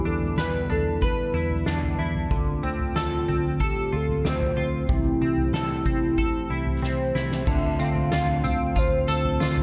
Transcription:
0.00 4.85 D3 medium
0.00 2.31 E3 medium
0.00 2.28 G3 medium
0.00 2.29 B3 medium
0.00 2.29 E4 medium
0.05 0.34 E2 medium
0.05 0.69 D4 medium
0.05 0.40 A4 medium
0.21 floor tom medium
0.37 0.66 E2 medium
0.37 1.01 B4 medium
0.37 0.70 B4 loud
0.37 snare medium
0.70 1.12 E2 medium
0.70 1.66 D4 medium
0.70 1.05 A4 medium
0.70 floor tom medium
1.02 2.37 B4 medium
1.02 2.00 B4 medium
1.02 kick medium
1.34 1.62 E2 medium
1.34 1.97 E4 medium
1.51 floor tom medium
1.66 1.95 E2 medium
1.66 2.63 D4 medium
1.66 snare loud
1.83 floor tom medium
1.99 2.27 E2 medium
1.99 2.37 E4 medium
2.15 floor tom medium
2.31 2.59 D2 loud
2.31 4.89 D3 medium
2.31 7.43 A3 medium
2.31 7.43 C4 medium
2.31 4.87 F4 medium
2.31 kick loud
2.31 floor tom loud
2.63 2.92 D2 medium
2.63 3.28 C4 medium
2.79 floor tom medium
2.96 3.24 D2 medium
2.96 3.64 F4 medium
2.96 3.60 A4 medium
2.96 snare medium
3.28 3.71 D2 medium
3.28 4.24 C4 medium
3.28 floor tom medium
3.60 3.98 G4 loud
3.60 5.54 A4 medium
3.60 kick medium
3.92 4.21 D2 medium
3.92 4.56 F4 medium
3.92 4.30 A4 medium
4.09 floor tom soft
4.25 4.53 D2 medium
4.25 5.21 C4 medium
4.25 4.91 C5 loud
4.25 snare loud
4.41 floor tom medium
4.57 4.85 D2 medium
4.57 4.95 F4 medium
4.89 5.17 C2 medium
4.89 7.47 C3 medium
4.89 7.44 E3 medium
4.89 7.44 G4 medium
4.89 kick loud
4.89 floor tom loud
4.93 6.80 E4 medium
5.21 5.50 C2 medium
5.21 5.85 C4 medium
5.38 floor tom medium
5.53 5.81 C2 loud
5.53 6.18 A4 medium
5.53 snare loud
5.86 6.28 C2 medium
5.86 6.82 C4 medium
5.86 kick medium
5.86 floor tom medium
6.18 9.08 A4 medium
6.18 kick medium
6.50 6.79 C2 medium
6.50 7.14 E4 medium
6.67 floor tom medium
6.82 7.11 C2 medium
6.82 7.79 C4 medium
6.82 7.51 C5 medium
6.82 snare medium
7.15 7.43 C2 medium
7.15 7.54 E4 medium
7.15 snare medium
7.31 snare medium
7.47 7.75 D2 loud
7.47 9.62 D3 medium
7.47 9.62 A3 medium
7.47 9.62 C4 medium
7.47 9.62 F4 medium
7.47 7.80 E5 loud
7.47 kick loud
7.47 floor tom loud
7.47 crash loud
7.47 tambourine medium
7.79 8.08 D2 loud
7.79 8.43 C4 medium
7.79 8.41 F5 loud
7.79 tambourine medium
7.95 floor tom medium
8.12 8.40 D2 loud
8.12 8.75 F4 medium
8.12 snare loud
8.12 tambourine loud
8.44 8.72 D2 loud
8.44 9.62 C4 medium
8.44 8.80 F5 loud
8.44 floor tom medium
8.44 tambourine medium
8.76 9.04 D2 loud
8.76 9.39 F4 medium
8.76 9.10 C5 medium
8.76 kick medium
8.76 tambourine medium
9.08 9.37 D2 medium
9.08 9.62 A4 medium
9.08 9.62 C5 loud
9.08 tambourine medium
9.25 floor tom medium
9.40 9.62 D2 medium
9.40 9.62 F4 medium
9.40 snare loud
9.40 tambourine medium
9.57 floor tom medium

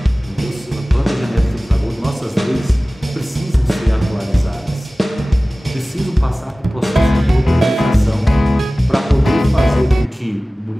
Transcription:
0.06 kick medium
0.06 closed hi-hat medium
0.24 closed hi-hat soft
0.38 closed hi-hat medium
0.38 muted conga soft
0.38 high conga medium
0.56 closed hi-hat soft
0.56 muted conga soft
0.71 closed hi-hat medium
0.71 high conga medium
0.91 kick medium
0.91 snare soft
0.91 closed hi-hat soft
1.06 snare loud
1.23 closed hi-hat soft
1.23 muted conga soft
1.37 kick medium
1.37 closed hi-hat medium
1.37 low conga medium
1.57 closed hi-hat medium
1.71 kick medium
1.71 closed hi-hat medium
1.71 muted conga soft
1.71 low conga medium
1.90 closed hi-hat soft
2.04 closed hi-hat medium
2.04 high conga medium
2.22 closed hi-hat soft
2.36 snare medium
2.36 muted conga soft
2.55 closed hi-hat soft
2.55 muted conga soft
2.55 high conga medium
2.69 kick medium
2.69 closed hi-hat medium
2.88 closed hi-hat soft
3.03 closed hi-hat medium
3.03 high conga medium
3.21 closed hi-hat soft
3.21 muted conga soft
3.35 closed hi-hat medium
3.35 high conga medium
3.54 kick medium
3.54 closed hi-hat soft
3.69 snare loud
3.69 muted conga soft
3.87 kick medium
3.87 closed hi-hat medium
3.87 muted conga soft
4.01 closed hi-hat medium
4.01 low conga medium
4.20 closed hi-hat medium
4.34 kick medium
4.34 closed hi-hat medium
4.34 low conga medium
4.53 closed hi-hat soft
4.53 muted conga soft
4.67 closed hi-hat medium
4.67 high conga medium
4.85 closed hi-hat soft
5.00 snare loud
5.18 closed hi-hat soft
5.18 muted conga soft
5.18 high conga medium
5.32 kick medium
5.32 closed hi-hat medium
5.50 closed hi-hat soft
5.65 closed hi-hat medium
5.65 high conga medium
5.84 closed hi-hat soft
5.98 closed hi-hat medium
5.98 high conga medium
6.16 kick medium
6.16 closed hi-hat soft
6.50 muted conga soft
6.64 low conga medium
6.83 snare medium
6.96 7.41 C#2 loud
6.96 7.18 G#3 medium
6.96 7.18 B3 loud
6.96 7.07 E4 loud
6.96 7.18 E4 loud
6.96 7.19 G#4 loud
6.96 kick loud
6.96 crash medium
6.96 muted conga soft
6.96 low conga medium
7.15 closed hi-hat medium
7.29 7.40 F#4 medium
7.29 muted clean electric guitar stroke medium
7.29 kick medium
7.29 closed hi-hat medium
7.29 high conga medium
7.46 7.60 E2 loud
7.46 7.59 G#3 soft
7.46 7.60 B3 medium
7.46 7.60 E4 medium
7.46 7.60 G#4 medium
7.46 closed hi-hat medium
7.61 7.87 E4 loud
7.61 snare loud
7.78 7.93 G#3 medium
7.78 7.93 B3 medium
7.78 7.93 E4 medium
7.78 7.94 G#4 medium
7.78 closed hi-hat soft
7.78 high conga medium
7.94 8.23 G#2 loud
7.94 muted clean electric guitar stroke soft
7.94 kick loud
7.94 open hi-hat medium
8.12 muted clean electric guitar stroke soft
8.12 closed hi-hat soft
8.27 8.56 C#2 medium
8.27 8.57 G#3 medium
8.27 8.57 B3 medium
8.27 8.57 E4 medium
8.27 8.58 G#4 medium
8.27 kick loud
8.27 closed hi-hat medium
8.27 high conga medium
8.46 closed hi-hat soft
8.59 8.70 G#4 medium
8.59 closed hi-hat medium
8.59 high conga medium
8.78 8.91 B1 medium
8.78 muted clean electric guitar stroke soft
8.78 closed hi-hat soft
8.92 muted fingered electric bass stroke soft
8.92 snare loud
9.11 9.24 C#2 loud
9.11 muted clean electric guitar stroke medium
9.11 kick loud
9.11 closed hi-hat medium
9.11 muted conga soft
9.25 9.47 G#3 medium
9.25 9.44 B3 medium
9.25 9.43 E4 loud
9.25 9.43 G#4 loud
9.25 closed hi-hat medium
9.25 low conga medium
9.44 9.56 C2 loud
9.44 muted clean electric guitar stroke soft
9.44 closed hi-hat medium
9.58 9.87 C#2 loud
9.58 9.80 G#3 medium
9.58 9.80 B3 loud
9.58 9.69 E4 loud
9.58 9.80 E4 loud
9.58 9.80 G#4 medium
9.58 kick medium
9.58 closed hi-hat medium
9.58 low conga medium
9.76 closed hi-hat soft
9.89 10.02 F#4 loud
9.89 muted clean electric guitar stroke soft
9.89 kick medium
9.89 closed hi-hat medium
9.89 high conga medium

